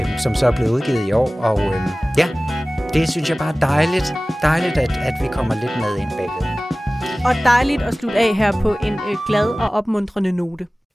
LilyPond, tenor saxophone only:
\new Staff \with { instrumentName = "Tenor saxophone" } { \time 4/4 \key d \mixolydian \tempo 4 = 99 r4. fis'16 r8 fis'16 r16 fis'8. r8 | r4. fis'16 r8 fis'16 r16 fis'8 r8. | r4. fis'16 r8 fis'16 r16 fis'8 r8. | r4. fis'16 r8 fis'16 r16 fis'8 r8. | }